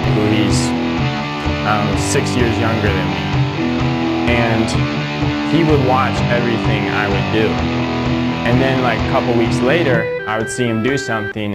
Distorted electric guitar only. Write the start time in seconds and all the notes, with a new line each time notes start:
0.03 E2 B2
0.07 E3
0.27 E3
0.32 B2
0.50 E2 B2
0.55 E3
0.74 E3
0.78 B2
0.97 D3 A3
1.02 D4
1.21 A3 D4
1.45 D3 A3
1.49 D4
1.92 G2 D3
1.96 G3
2.16 G3
2.20 D3
2.40 G2 D3
2.45 G3
2.63 G3
2.67 D3
3.10 D3 G3
3.33 G2 D3
3.37 G3
3.57 B2 E3
3.61 E2
3.79 E2 B2
3.84 E3
4.03 E3
4.07 B2
4.27 E2 B2
4.31 E3
4.50 E3
4.55 B2
4.73 D3 A3
4.77 D4
4.97 D4
5.01 A3
5.21 D3 A3
5.25 D4
5.68 G2 D3
5.72 G3
5.92 G3
5.97 D3
6.15 G2 D3
6.20 G3
6.39 G3
6.44 D3
6.87 G3
6.92 D3
7.10 G2 D3
7.14 G3
7.34 B2 E3
7.38 E2
7.58 E2 B2
7.63 E3
7.80 E3
7.85 B2
8.04 E2 B2
8.09 E3
8.28 E3
8.32 B2
8.52 E2 B2
8.56 E3
8.76 E3
8.80 B2
8.99 E2 B2
9.04 E3
9.47 E2 B2 E3
9.69 E2 B2 E3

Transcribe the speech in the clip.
who he's uh, six years younger than me. And he would watch everything I would do. And then like a couple weeks later, I would see him do something